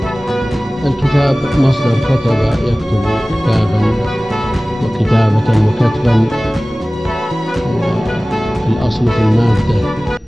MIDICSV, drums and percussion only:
0, 0, Header, 1, 2, 480
1, 0, Start_track
1, 0, Tempo, 502513
1, 981, Time_signature, 4, 2, 24, 8
1, 9718, End_track
2, 0, Start_track
2, 0, Title_t, "Drums"
2, 18, Note_on_c, 9, 62, 34
2, 21, Note_on_c, 9, 36, 122
2, 21, Note_on_c, 9, 42, 86
2, 113, Note_off_c, 9, 62, 0
2, 116, Note_off_c, 9, 36, 0
2, 116, Note_off_c, 9, 42, 0
2, 148, Note_on_c, 9, 42, 45
2, 157, Note_on_c, 9, 62, 30
2, 243, Note_off_c, 9, 42, 0
2, 252, Note_off_c, 9, 62, 0
2, 261, Note_on_c, 9, 63, 61
2, 263, Note_on_c, 9, 42, 44
2, 271, Note_on_c, 9, 39, 67
2, 357, Note_off_c, 9, 63, 0
2, 358, Note_off_c, 9, 42, 0
2, 367, Note_off_c, 9, 39, 0
2, 398, Note_on_c, 9, 36, 85
2, 401, Note_on_c, 9, 42, 44
2, 493, Note_off_c, 9, 36, 0
2, 496, Note_off_c, 9, 42, 0
2, 496, Note_on_c, 9, 39, 102
2, 500, Note_on_c, 9, 36, 114
2, 514, Note_on_c, 9, 38, 101
2, 521, Note_off_c, 9, 39, 0
2, 521, Note_on_c, 9, 39, 80
2, 595, Note_off_c, 9, 36, 0
2, 610, Note_off_c, 9, 38, 0
2, 616, Note_off_c, 9, 39, 0
2, 629, Note_on_c, 9, 42, 35
2, 724, Note_off_c, 9, 42, 0
2, 737, Note_on_c, 9, 63, 80
2, 748, Note_on_c, 9, 46, 82
2, 832, Note_off_c, 9, 63, 0
2, 844, Note_off_c, 9, 46, 0
2, 865, Note_on_c, 9, 42, 52
2, 866, Note_on_c, 9, 64, 77
2, 961, Note_off_c, 9, 42, 0
2, 962, Note_off_c, 9, 64, 0
2, 977, Note_on_c, 9, 42, 73
2, 977, Note_on_c, 9, 62, 39
2, 979, Note_on_c, 9, 36, 112
2, 1073, Note_off_c, 9, 42, 0
2, 1073, Note_off_c, 9, 62, 0
2, 1074, Note_off_c, 9, 36, 0
2, 1215, Note_on_c, 9, 42, 74
2, 1220, Note_on_c, 9, 63, 81
2, 1310, Note_off_c, 9, 42, 0
2, 1316, Note_off_c, 9, 63, 0
2, 1363, Note_on_c, 9, 42, 60
2, 1456, Note_on_c, 9, 39, 94
2, 1458, Note_off_c, 9, 42, 0
2, 1460, Note_on_c, 9, 36, 105
2, 1471, Note_on_c, 9, 38, 121
2, 1477, Note_off_c, 9, 39, 0
2, 1477, Note_on_c, 9, 39, 96
2, 1556, Note_off_c, 9, 36, 0
2, 1566, Note_off_c, 9, 38, 0
2, 1573, Note_off_c, 9, 39, 0
2, 1588, Note_on_c, 9, 42, 35
2, 1595, Note_on_c, 9, 63, 88
2, 1683, Note_off_c, 9, 42, 0
2, 1691, Note_off_c, 9, 63, 0
2, 1692, Note_on_c, 9, 42, 69
2, 1787, Note_off_c, 9, 42, 0
2, 1827, Note_on_c, 9, 42, 49
2, 1836, Note_on_c, 9, 64, 72
2, 1923, Note_off_c, 9, 42, 0
2, 1930, Note_on_c, 9, 42, 80
2, 1932, Note_off_c, 9, 64, 0
2, 1936, Note_on_c, 9, 36, 113
2, 2026, Note_off_c, 9, 42, 0
2, 2031, Note_off_c, 9, 36, 0
2, 2079, Note_on_c, 9, 62, 37
2, 2174, Note_off_c, 9, 62, 0
2, 2174, Note_on_c, 9, 42, 46
2, 2186, Note_on_c, 9, 63, 51
2, 2188, Note_on_c, 9, 39, 69
2, 2270, Note_off_c, 9, 42, 0
2, 2282, Note_off_c, 9, 63, 0
2, 2283, Note_off_c, 9, 39, 0
2, 2312, Note_on_c, 9, 42, 45
2, 2314, Note_on_c, 9, 36, 92
2, 2408, Note_off_c, 9, 42, 0
2, 2409, Note_off_c, 9, 36, 0
2, 2410, Note_on_c, 9, 39, 111
2, 2417, Note_on_c, 9, 36, 125
2, 2426, Note_on_c, 9, 38, 113
2, 2426, Note_on_c, 9, 62, 39
2, 2432, Note_off_c, 9, 39, 0
2, 2432, Note_on_c, 9, 39, 83
2, 2512, Note_off_c, 9, 36, 0
2, 2521, Note_off_c, 9, 38, 0
2, 2522, Note_off_c, 9, 62, 0
2, 2528, Note_off_c, 9, 39, 0
2, 2563, Note_on_c, 9, 62, 34
2, 2659, Note_off_c, 9, 62, 0
2, 2668, Note_on_c, 9, 38, 37
2, 2668, Note_on_c, 9, 42, 84
2, 2668, Note_on_c, 9, 63, 72
2, 2763, Note_off_c, 9, 42, 0
2, 2763, Note_off_c, 9, 63, 0
2, 2764, Note_off_c, 9, 38, 0
2, 2786, Note_on_c, 9, 42, 57
2, 2802, Note_on_c, 9, 64, 71
2, 2882, Note_off_c, 9, 42, 0
2, 2897, Note_off_c, 9, 64, 0
2, 2897, Note_on_c, 9, 42, 76
2, 2901, Note_on_c, 9, 36, 102
2, 2992, Note_off_c, 9, 42, 0
2, 2996, Note_off_c, 9, 36, 0
2, 3037, Note_on_c, 9, 62, 33
2, 3039, Note_on_c, 9, 42, 35
2, 3133, Note_off_c, 9, 62, 0
2, 3135, Note_off_c, 9, 42, 0
2, 3136, Note_on_c, 9, 42, 76
2, 3146, Note_on_c, 9, 63, 82
2, 3232, Note_off_c, 9, 42, 0
2, 3241, Note_off_c, 9, 63, 0
2, 3290, Note_on_c, 9, 42, 57
2, 3376, Note_on_c, 9, 39, 108
2, 3385, Note_off_c, 9, 42, 0
2, 3385, Note_on_c, 9, 36, 95
2, 3395, Note_on_c, 9, 38, 119
2, 3402, Note_off_c, 9, 39, 0
2, 3402, Note_on_c, 9, 39, 101
2, 3480, Note_off_c, 9, 36, 0
2, 3491, Note_off_c, 9, 38, 0
2, 3497, Note_off_c, 9, 39, 0
2, 3518, Note_on_c, 9, 42, 36
2, 3518, Note_on_c, 9, 62, 40
2, 3518, Note_on_c, 9, 63, 82
2, 3614, Note_off_c, 9, 42, 0
2, 3614, Note_off_c, 9, 62, 0
2, 3614, Note_off_c, 9, 63, 0
2, 3624, Note_on_c, 9, 42, 73
2, 3719, Note_off_c, 9, 42, 0
2, 3758, Note_on_c, 9, 64, 73
2, 3760, Note_on_c, 9, 42, 46
2, 3853, Note_off_c, 9, 64, 0
2, 3856, Note_off_c, 9, 42, 0
2, 3864, Note_on_c, 9, 36, 121
2, 3864, Note_on_c, 9, 42, 76
2, 3866, Note_on_c, 9, 62, 36
2, 3959, Note_off_c, 9, 36, 0
2, 3959, Note_off_c, 9, 42, 0
2, 3961, Note_off_c, 9, 62, 0
2, 3995, Note_on_c, 9, 42, 41
2, 4006, Note_on_c, 9, 62, 34
2, 4091, Note_off_c, 9, 42, 0
2, 4102, Note_off_c, 9, 62, 0
2, 4104, Note_on_c, 9, 42, 46
2, 4107, Note_on_c, 9, 63, 55
2, 4117, Note_on_c, 9, 39, 74
2, 4199, Note_off_c, 9, 42, 0
2, 4203, Note_off_c, 9, 63, 0
2, 4213, Note_off_c, 9, 39, 0
2, 4240, Note_on_c, 9, 36, 81
2, 4243, Note_on_c, 9, 42, 45
2, 4336, Note_off_c, 9, 36, 0
2, 4338, Note_off_c, 9, 42, 0
2, 4342, Note_on_c, 9, 36, 108
2, 4342, Note_on_c, 9, 39, 100
2, 4356, Note_on_c, 9, 38, 105
2, 4362, Note_off_c, 9, 39, 0
2, 4362, Note_on_c, 9, 39, 84
2, 4437, Note_off_c, 9, 36, 0
2, 4451, Note_off_c, 9, 38, 0
2, 4458, Note_off_c, 9, 39, 0
2, 4474, Note_on_c, 9, 42, 40
2, 4569, Note_off_c, 9, 42, 0
2, 4580, Note_on_c, 9, 63, 71
2, 4592, Note_on_c, 9, 38, 37
2, 4592, Note_on_c, 9, 42, 80
2, 4676, Note_off_c, 9, 63, 0
2, 4688, Note_off_c, 9, 38, 0
2, 4688, Note_off_c, 9, 42, 0
2, 4710, Note_on_c, 9, 42, 57
2, 4715, Note_on_c, 9, 64, 76
2, 4806, Note_off_c, 9, 42, 0
2, 4810, Note_off_c, 9, 64, 0
2, 4824, Note_on_c, 9, 36, 106
2, 4825, Note_on_c, 9, 42, 70
2, 4920, Note_off_c, 9, 36, 0
2, 4920, Note_off_c, 9, 42, 0
2, 4952, Note_on_c, 9, 62, 32
2, 4959, Note_on_c, 9, 42, 38
2, 5048, Note_off_c, 9, 62, 0
2, 5055, Note_off_c, 9, 42, 0
2, 5061, Note_on_c, 9, 42, 73
2, 5061, Note_on_c, 9, 63, 77
2, 5156, Note_off_c, 9, 42, 0
2, 5156, Note_off_c, 9, 63, 0
2, 5210, Note_on_c, 9, 42, 52
2, 5294, Note_on_c, 9, 39, 108
2, 5304, Note_on_c, 9, 36, 104
2, 5306, Note_off_c, 9, 42, 0
2, 5313, Note_on_c, 9, 38, 106
2, 5320, Note_off_c, 9, 39, 0
2, 5320, Note_on_c, 9, 39, 102
2, 5400, Note_off_c, 9, 36, 0
2, 5408, Note_off_c, 9, 38, 0
2, 5415, Note_off_c, 9, 39, 0
2, 5439, Note_on_c, 9, 63, 79
2, 5535, Note_off_c, 9, 63, 0
2, 5538, Note_on_c, 9, 42, 77
2, 5633, Note_off_c, 9, 42, 0
2, 5677, Note_on_c, 9, 64, 80
2, 5678, Note_on_c, 9, 42, 44
2, 5773, Note_off_c, 9, 64, 0
2, 5774, Note_off_c, 9, 42, 0
2, 5780, Note_on_c, 9, 42, 91
2, 5781, Note_on_c, 9, 36, 119
2, 5876, Note_off_c, 9, 36, 0
2, 5876, Note_off_c, 9, 42, 0
2, 5912, Note_on_c, 9, 42, 41
2, 5922, Note_on_c, 9, 62, 33
2, 6008, Note_off_c, 9, 42, 0
2, 6018, Note_off_c, 9, 62, 0
2, 6019, Note_on_c, 9, 42, 49
2, 6026, Note_on_c, 9, 39, 66
2, 6028, Note_on_c, 9, 63, 57
2, 6115, Note_off_c, 9, 42, 0
2, 6122, Note_off_c, 9, 39, 0
2, 6124, Note_off_c, 9, 63, 0
2, 6156, Note_on_c, 9, 36, 91
2, 6157, Note_on_c, 9, 42, 45
2, 6251, Note_off_c, 9, 36, 0
2, 6252, Note_off_c, 9, 42, 0
2, 6254, Note_on_c, 9, 39, 106
2, 6257, Note_on_c, 9, 36, 110
2, 6268, Note_on_c, 9, 38, 109
2, 6275, Note_off_c, 9, 39, 0
2, 6275, Note_on_c, 9, 39, 91
2, 6352, Note_off_c, 9, 36, 0
2, 6363, Note_off_c, 9, 38, 0
2, 6370, Note_off_c, 9, 39, 0
2, 6384, Note_on_c, 9, 42, 39
2, 6401, Note_on_c, 9, 62, 38
2, 6480, Note_off_c, 9, 42, 0
2, 6496, Note_off_c, 9, 62, 0
2, 6500, Note_on_c, 9, 63, 76
2, 6509, Note_on_c, 9, 38, 44
2, 6509, Note_on_c, 9, 42, 90
2, 6595, Note_off_c, 9, 63, 0
2, 6604, Note_off_c, 9, 42, 0
2, 6605, Note_off_c, 9, 38, 0
2, 6620, Note_on_c, 9, 42, 54
2, 6632, Note_on_c, 9, 64, 78
2, 6715, Note_off_c, 9, 42, 0
2, 6727, Note_off_c, 9, 64, 0
2, 6733, Note_on_c, 9, 42, 71
2, 6735, Note_on_c, 9, 62, 41
2, 6735, Note_on_c, 9, 64, 87
2, 6737, Note_on_c, 9, 36, 111
2, 6828, Note_off_c, 9, 42, 0
2, 6830, Note_off_c, 9, 62, 0
2, 6830, Note_off_c, 9, 64, 0
2, 6833, Note_off_c, 9, 36, 0
2, 6873, Note_on_c, 9, 62, 38
2, 6968, Note_off_c, 9, 62, 0
2, 6977, Note_on_c, 9, 42, 76
2, 6977, Note_on_c, 9, 63, 79
2, 7072, Note_off_c, 9, 42, 0
2, 7072, Note_off_c, 9, 63, 0
2, 7126, Note_on_c, 9, 42, 48
2, 7212, Note_on_c, 9, 39, 104
2, 7221, Note_off_c, 9, 42, 0
2, 7221, Note_on_c, 9, 36, 105
2, 7231, Note_on_c, 9, 38, 123
2, 7237, Note_off_c, 9, 39, 0
2, 7237, Note_on_c, 9, 39, 107
2, 7316, Note_off_c, 9, 36, 0
2, 7326, Note_off_c, 9, 38, 0
2, 7333, Note_off_c, 9, 39, 0
2, 7352, Note_on_c, 9, 62, 38
2, 7352, Note_on_c, 9, 63, 83
2, 7448, Note_off_c, 9, 62, 0
2, 7448, Note_off_c, 9, 63, 0
2, 7456, Note_on_c, 9, 46, 79
2, 7551, Note_off_c, 9, 46, 0
2, 7590, Note_on_c, 9, 64, 84
2, 7595, Note_on_c, 9, 42, 45
2, 7685, Note_off_c, 9, 64, 0
2, 7690, Note_off_c, 9, 42, 0
2, 7693, Note_on_c, 9, 42, 87
2, 7695, Note_on_c, 9, 62, 37
2, 7698, Note_on_c, 9, 36, 118
2, 7789, Note_off_c, 9, 42, 0
2, 7791, Note_off_c, 9, 62, 0
2, 7793, Note_off_c, 9, 36, 0
2, 7827, Note_on_c, 9, 42, 39
2, 7922, Note_off_c, 9, 42, 0
2, 7937, Note_on_c, 9, 42, 47
2, 7939, Note_on_c, 9, 63, 61
2, 7942, Note_on_c, 9, 39, 70
2, 8032, Note_off_c, 9, 42, 0
2, 8035, Note_off_c, 9, 63, 0
2, 8037, Note_off_c, 9, 39, 0
2, 8073, Note_on_c, 9, 42, 46
2, 8074, Note_on_c, 9, 36, 82
2, 8169, Note_off_c, 9, 42, 0
2, 8170, Note_off_c, 9, 36, 0
2, 8173, Note_on_c, 9, 39, 106
2, 8173, Note_on_c, 9, 62, 38
2, 8177, Note_on_c, 9, 36, 106
2, 8188, Note_on_c, 9, 38, 57
2, 8268, Note_off_c, 9, 62, 0
2, 8269, Note_off_c, 9, 39, 0
2, 8273, Note_off_c, 9, 36, 0
2, 8283, Note_off_c, 9, 38, 0
2, 8308, Note_on_c, 9, 62, 35
2, 8314, Note_on_c, 9, 48, 62
2, 8403, Note_off_c, 9, 62, 0
2, 8409, Note_off_c, 9, 48, 0
2, 8411, Note_on_c, 9, 63, 68
2, 8419, Note_on_c, 9, 45, 100
2, 8507, Note_off_c, 9, 63, 0
2, 8515, Note_off_c, 9, 45, 0
2, 8546, Note_on_c, 9, 64, 78
2, 8553, Note_on_c, 9, 43, 104
2, 8642, Note_off_c, 9, 64, 0
2, 8649, Note_off_c, 9, 43, 0
2, 8654, Note_on_c, 9, 62, 40
2, 8661, Note_on_c, 9, 36, 105
2, 8662, Note_on_c, 9, 49, 103
2, 8750, Note_off_c, 9, 62, 0
2, 8757, Note_off_c, 9, 36, 0
2, 8757, Note_off_c, 9, 49, 0
2, 8797, Note_on_c, 9, 42, 39
2, 8893, Note_off_c, 9, 42, 0
2, 8898, Note_on_c, 9, 63, 79
2, 8899, Note_on_c, 9, 42, 77
2, 8994, Note_off_c, 9, 63, 0
2, 8995, Note_off_c, 9, 42, 0
2, 9049, Note_on_c, 9, 42, 57
2, 9131, Note_on_c, 9, 39, 97
2, 9144, Note_on_c, 9, 36, 115
2, 9145, Note_off_c, 9, 42, 0
2, 9156, Note_on_c, 9, 38, 112
2, 9163, Note_off_c, 9, 39, 0
2, 9163, Note_on_c, 9, 39, 113
2, 9240, Note_off_c, 9, 36, 0
2, 9252, Note_off_c, 9, 38, 0
2, 9258, Note_off_c, 9, 39, 0
2, 9271, Note_on_c, 9, 62, 41
2, 9271, Note_on_c, 9, 63, 89
2, 9367, Note_off_c, 9, 62, 0
2, 9367, Note_off_c, 9, 63, 0
2, 9378, Note_on_c, 9, 42, 74
2, 9473, Note_off_c, 9, 42, 0
2, 9516, Note_on_c, 9, 64, 84
2, 9517, Note_on_c, 9, 42, 48
2, 9611, Note_off_c, 9, 64, 0
2, 9612, Note_off_c, 9, 42, 0
2, 9619, Note_on_c, 9, 36, 116
2, 9619, Note_on_c, 9, 42, 86
2, 9619, Note_on_c, 9, 62, 32
2, 9714, Note_off_c, 9, 42, 0
2, 9714, Note_off_c, 9, 62, 0
2, 9715, Note_off_c, 9, 36, 0
2, 9718, End_track
0, 0, End_of_file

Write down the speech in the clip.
الكتاب مصدر كتب يكتب كتابا وكتابة وكتبا والأصل في المادة